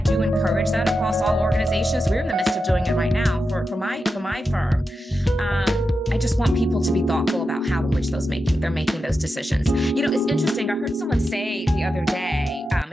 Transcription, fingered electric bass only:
X:1
M:4/4
L:1/16
Q:"Swing 16ths" 1/4=75
K:Ebm
V:1 name="Fingered electric bass" clef=bass
G,,,6 _F,,,4- F,,, z2 F,,, A,,,2- | A,,,2 z4 G,,,2 z G,,, F,,, G,,, A,,, z B,,, A,,, | E,,4 z2 D,,4 E,,2 z E,, z =D,, | E,, z2 E, z3 E,, z2 E,,2 z D,, z F,,, |]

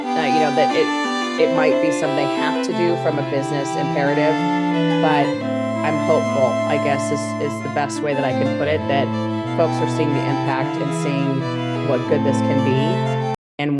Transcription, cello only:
X:1
M:4/4
L:1/16
Q:1/4=90
K:C
V:1 name="Cello" clef=bass
z16 | [K:Am] C,4 D,2 E,2 D,2 F,2 E,2 D,2 | A,,12- A,,2 z2 | z A,,2 G,, A,,4 B,,4 C,3 D, |
E,4 B,,4 A,,4 C,4 |]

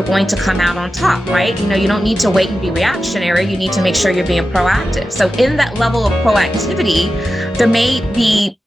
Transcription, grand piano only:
X:1
M:4/4
L:1/8
Q:"Swing" 1/4=200
K:Ebm
V:1 name="Grand piano"
[A,B,CEG] z2 [A,B,CEA] z4 | [G,A,B,DF] z2 [G,A,B,DE] z4 | z [_F,A,CDE] z [G,A,B,D_F]3 z2 | z [=G,B,=C=DE] z6 |
[F,A,CEF] z2 [A,B,C=DF] z4 | [G,B,DEF] z2 [G,B,DEF] z4 | z6 z [G,B,DEF] |]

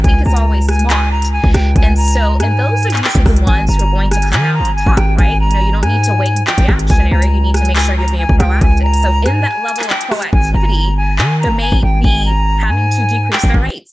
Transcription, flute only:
X:1
M:4/4
L:1/8
Q:1/4=140
K:C#dor
V:1 name="Flute"
g a2 g g a g =g | g a2 g3 =g z | g a2 g g a g =g | g a2 g3 =g z |
g a2 g g a g =g | g a2 g3 =g z | g a2 g g a g =g | g a2 g3 =g z |]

